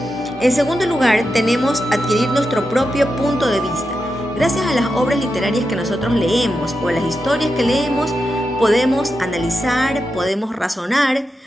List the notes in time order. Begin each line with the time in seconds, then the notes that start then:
Already playing: B1 B2 G3 B3 D4 G4 G5
0.00 B3
0.17 B3 D4
0.37 G3 B3
0.59 B3 G4
0.81 D4 A4
1.03 B3 G4
1.23 B1 G3 E6
1.43 B3 D4
1.63 B3 D4
1.83 B3 D4
2.01 G3 B3
2.20 B3 G4
2.39 D4 A4
2.59 B3 G4
2.78 B1 G#3 E4 G#4 D6
2.98 B3 E4
3.18 B3 D4
3.40 E4
3.58 B3 D4
3.77 B3 G#4
3.98 G#3 A4
4.19 B3 G#4
4.38 C#2 C#3 A3 A4 C#6
4.60 C#4 E4
4.80 A3 E4
4.99 C#4 E4
5.19 A3 D6
5.31 C#6
5.39 C#4 A4 B5
5.48 C#6
5.61 E4 B4
5.81 C#4 A4
6.00 B1 B2 G3 B3 G4 B5
6.21 B3 D4
6.40 B3 D4
6.61 B3 D4
6.80 G3 B3
7.02 B3 G4
7.22 D4 A4
7.44 B3 G4
7.63 B1 G3 A5
7.84 B3 D4
8.04 B3 D4
8.26 B3 D4
8.47 G3 B3
8.70 B3 G4
8.90 D4 A4 G5
9.14 B3 G4
9.35 A1 A2 A3 C#4 A4 F#5
9.61 C#4 E4
9.83 C#4 E4
10.06 C#4 E4